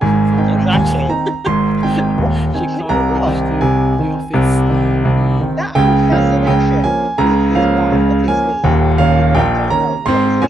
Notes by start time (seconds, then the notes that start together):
0.01 G#1 G#2 G#5
0.38 D#3 C4 D#4 G5
0.73 D#1 D#2 G#5
1.10 D#3 C4 D#4 A#5
1.46 G#1 G#2 C6
1.83 D#3 C4 D#4 G5
2.18 D#1 D#2
2.54 D#3 C4 D#4 G#5
2.89 C2 C3 A#5
3.26 D#3 C4 D#4
3.61 C2 C3 G#5
3.99 D#3 C4 D#4
4.34 C2 C3
4.69 D#3 C4 D#4
5.05 C2 C3
5.40 D#3 C4 D#4
5.75 C#2 C#3 G5
6.12 F3 A#3 C#4 F5
6.47 C#2 C#3 G5
6.84 F3 A#3 C#4 G#5
7.18 C#2 C#3 A#5
7.55 F3 A#3 C#4 F5
7.92 C#2 C#3
8.28 F3 A#3 C#4 G#5
8.64 D#1 D#2 G5
8.98 D#3 A#3 C#4 F5
9.35 A#1 A#2 G5
9.70 D#3 A#3 C#4 A#5
10.06 G#2 C4 C6
10.42 A#2 C#4 G#5